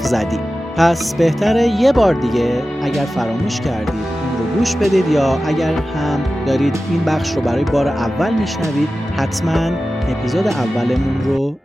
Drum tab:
CC |----------------|x---------------|----------------|
SD |----r-------o---|----o-------o---|----o-------o---|
T1 |-------------o--|----------------|----------------|
T2 |--------------o-|----------------|----------------|
FT |o--o--o-o------o|o--o--o-o-----oo|o--o--o-o-----oo|
BD |--------o-------|o-------o-o-----|o-------o-o---o-|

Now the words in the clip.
زدیم. پس بهتره یه بار دیگه اگر فراموش کردید اون رو گوش بدید یا اگر هم دارید این بخش رو برای بار اول میشنوید حتما اپیزود اولمون رو